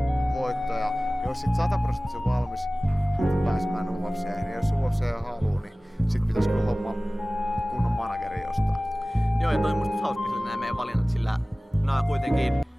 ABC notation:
X:1
M:4/4
L:1/16
Q:"Swing 16ths" 1/4=76
K:Ab
V:1 name="Soft synth lead"
^f2 f4 a4 ^a2 f2 =f2 | _g4 f8 z4 | z4 a4 g4 g4 | a3 c'4 z4 z f4 |]
V:2 name="Grand piano"
[^C,=B,^D^A^c]12- [C,B,DAc]2 z2 | [F,_G,DAB]16 | [G,A,EB_c=c]16 | [G,A,EBc]12- [G,A,EBc]2 [^C,=B,^D^A^c]2 |]
V:3 name="Fingered electric bass" clef=bass
=B,,,2 z4 z ^A,,,3 z B,,, z2 G,,,2 | _G,,,2 z4 z A,,,3 z G,,, z2 =A,,,2 | A,,,2 z4 z B,,, z3 A,,, z2 =A,,,2 | A,,,2 z4 z B,,,3 z A,,,3 =B,,,2 |]